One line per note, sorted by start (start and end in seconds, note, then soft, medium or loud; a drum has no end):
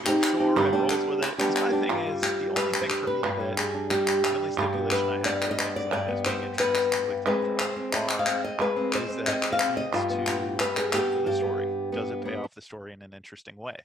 0.06 0.40 C4 soft
0.06 0.39 D#4 medium
0.06 0.38 G4 medium
0.06 clap medium
0.23 clap medium
0.39 0.56 C4 soft
0.39 0.56 D#4 soft
0.39 0.55 G4 soft
0.56 0.72 G2 medium
0.56 0.72 D3 medium
0.56 0.72 G3 medium
0.56 0.72 B3 medium
0.56 0.72 D4 medium
0.56 0.72 G4 medium
0.56 clap soft
0.73 0.88 G3 soft
0.73 0.89 B3 soft
0.73 0.89 D4 medium
0.73 0.89 G4 medium
0.89 1.21 G3 soft
0.89 1.22 B3 medium
0.89 1.22 D4 medium
0.89 1.22 G4 medium
0.89 clap medium
1.22 muted nylon-string guitar stroke medium
1.22 clap medium
1.38 1.73 G3 soft
1.38 1.72 B3 soft
1.38 1.71 D4 soft
1.38 1.71 G4 medium
1.38 clap medium
1.56 clap medium
1.72 1.89 G3 soft
1.72 1.89 B3 soft
1.72 1.89 D4 soft
1.72 1.88 G4 soft
1.89 3.23 G2 medium
1.89 2.56 F4 medium
1.89 clap soft
2.07 2.55 G3 medium
2.22 2.56 G4 medium
2.22 clap medium
2.56 2.89 G3 medium
2.56 2.81 B4 medium
2.56 clap medium
2.72 3.60 D4 soft
2.72 clap medium
2.82 3.07 C5 medium
2.90 3.40 G3 soft
2.90 clap medium
3.07 3.22 B4 medium
3.24 4.57 G2 medium
3.24 3.57 B4 medium
3.24 clap soft
3.40 3.89 G3 medium
3.57 3.91 G#4 medium
3.57 clap medium
3.74 5.92 D4 soft
3.90 4.23 G3 medium
3.90 4.57 G4 medium
3.90 clap medium
4.07 clap medium
4.24 4.73 G3 medium
4.24 clap medium
4.57 5.90 G2 medium
4.57 4.91 G4 medium
4.74 5.22 B3 medium
4.91 5.25 B4 medium
4.91 clap medium
5.23 5.57 B3 medium
5.23 5.50 D5 medium
5.23 clap medium
5.42 clap medium
5.51 5.75 D#5 medium
5.58 5.90 B3 medium
5.58 clap medium
5.76 5.92 D5 medium
5.91 7.08 G2 medium
5.91 6.26 D5 medium
5.91 clap soft
6.08 6.57 B3 medium
6.25 6.59 C5 medium
6.25 clap medium
6.43 7.24 G4 soft
6.58 7.23 B3 medium
6.58 7.26 B4 medium
6.58 clap medium
6.74 clap medium
6.92 clap medium
7.09 7.26 G2 soft
7.26 8.57 G#3 medium
7.26 7.42 C4 soft
7.26 7.60 B4 medium
7.42 7.76 C4 soft
7.59 8.27 C5 medium
7.59 clap medium
7.76 7.91 C4 soft
7.92 8.25 C4 medium
7.92 8.18 D#5 medium
7.92 clap medium
8.09 clap medium
8.19 8.43 F5 medium
8.26 8.58 C4 soft
8.26 clap medium
8.44 8.94 D#5 medium
8.59 9.91 G#3 medium
8.59 8.94 B4 medium
8.76 9.09 C4 medium
8.92 9.61 C5 medium
8.92 clap medium
9.10 9.25 C4 soft
9.26 9.58 C4 medium
9.26 9.52 D#5 medium
9.26 clap medium
9.43 clap medium
9.53 9.76 F5 medium
9.59 9.91 C4 medium
9.59 clap medium
9.77 9.93 D#5 medium
9.93 11.26 G2 medium
9.93 10.60 F4 medium
10.10 10.59 B3 medium
10.27 10.92 G4 medium
10.27 clap medium
10.59 10.93 B3 medium
10.59 10.77 B4 medium
10.59 clap medium
10.76 10.93 G#4 medium
10.76 clap medium
10.92 11.42 B3 medium
10.92 11.25 G4 medium
10.92 clap medium
11.11 11.27 G#4 medium
11.26 12.47 G2 medium
11.26 12.47 G4 medium
11.42 11.91 B3 medium
11.92 12.24 B3 medium
12.25 12.47 B3 medium
12.44 12.47 D4 soft